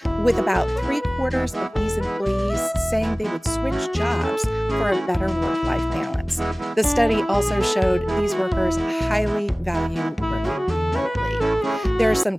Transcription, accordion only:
0.31 0.45 E3 medium
0.31 0.46 G#3 medium
0.31 0.46 B3 medium
0.31 0.46 E4 medium
0.81 0.95 E3 medium
0.81 0.96 G#3 soft
0.81 0.96 B3 soft
0.81 0.96 E4 medium
1.30 1.44 E3 medium
1.30 1.44 G#3 medium
1.30 1.45 B3 medium
1.30 1.45 E4 medium
1.52 1.66 E3 medium
1.52 1.66 G#3 medium
1.52 1.67 B3 medium
1.52 1.67 E4 medium
2.03 2.16 E3 medium
2.03 2.17 G#3 medium
2.03 2.17 B3 medium
2.03 2.17 E4 medium
2.52 2.66 E3 soft
2.52 2.66 G#3 soft
2.52 2.66 B3 soft
2.52 2.66 E4 medium
2.99 3.13 E3 medium
2.99 3.14 G#3 medium
2.99 3.14 B3 medium
2.99 3.14 E4 medium
3.21 3.35 E3 medium
3.21 3.36 G#3 medium
3.21 3.36 B3 medium
3.21 3.37 E4 medium
3.70 3.85 E3 medium
3.70 3.85 A3 medium
3.70 3.85 C#4 medium
3.70 3.86 E4 medium
4.20 4.34 E3 soft
4.20 4.35 A3 soft
4.20 4.35 C#4 soft
4.20 4.35 E4 medium
4.68 4.82 E3 medium
4.68 4.82 A3 medium
4.68 4.82 C#4 medium
4.68 4.83 E4 medium
4.91 5.05 E3 medium
4.91 5.05 A3 medium
4.91 5.06 C#4 medium
4.91 5.06 E4 medium
5.40 5.54 E3 soft
5.40 5.54 G#3 medium
5.40 5.54 B3 medium
5.40 5.55 E4 medium
5.88 6.03 E3 medium
5.88 6.03 G#3 soft
5.88 6.03 B3 medium
5.88 6.03 E4 medium
6.37 6.51 E3 medium
6.37 6.51 G#3 medium
6.37 6.51 B3 medium
6.37 6.51 E4 medium
6.58 6.73 E3 medium
6.58 6.73 G#3 medium
6.58 6.73 B3 medium
6.58 6.73 E4 medium
7.10 7.23 E3 medium
7.10 7.23 G#3 medium
7.10 7.23 B3 medium
7.10 7.24 E4 medium
7.58 7.71 E3 medium
7.58 7.72 G#3 soft
7.58 7.72 B3 soft
7.58 7.72 E4 medium
8.05 8.19 E3 medium
8.05 8.19 G#3 medium
8.05 8.19 B3 medium
8.05 8.20 E4 medium
8.28 8.41 E3 medium
8.28 8.42 G#3 medium
8.28 8.42 B3 medium
8.28 8.42 E4 medium
8.77 8.90 E3 medium
8.77 8.90 G#3 medium
8.77 8.91 B3 medium
8.77 8.91 E4 medium
9.25 9.38 E3 medium
9.25 9.39 G#3 soft
9.25 9.39 B3 medium
9.25 9.39 E4 medium
9.73 9.86 E3 medium
9.73 9.86 G#3 medium
9.73 9.86 B3 medium
9.73 9.87 E4 medium
9.93 10.07 E3 medium
9.93 10.08 G#3 medium
9.93 10.08 B3 medium
9.93 10.09 E4 medium
10.43 10.57 E3 medium
10.43 10.57 A3 medium
10.43 10.58 C#4 medium
10.43 10.57 E4 medium
10.92 11.05 E3 medium
10.92 11.06 A3 medium
10.92 11.06 C#4 medium
10.92 11.06 E4 soft
11.40 11.53 E3 medium
11.40 11.53 A3 medium
11.40 11.53 C#4 medium
11.40 11.54 E4 medium
11.62 11.75 E3 medium
11.62 11.75 A3 medium
11.62 11.76 C#4 medium
11.62 11.76 E4 medium
12.10 12.23 E3 medium
12.10 12.23 A3 medium
12.10 12.23 C#4 medium
12.10 12.23 E4 medium

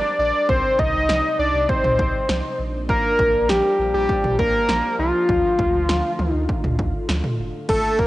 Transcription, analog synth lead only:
0.00 0.19 D5 loud
0.19 0.47 D5 loud
0.49 0.81 C5 loud
0.79 1.38 D#5 loud
1.39 1.71 D5 loud
1.69 2.59 C5 loud
2.89 3.51 A#4 loud
3.49 3.93 G4 loud
3.94 4.36 G4 loud
4.39 4.95 A#4 loud
4.99 6.33 F4 loud
6.33 7.05 D#4 loud
7.69 8.01 A4 medium
7.99 8.06 A#4 loud

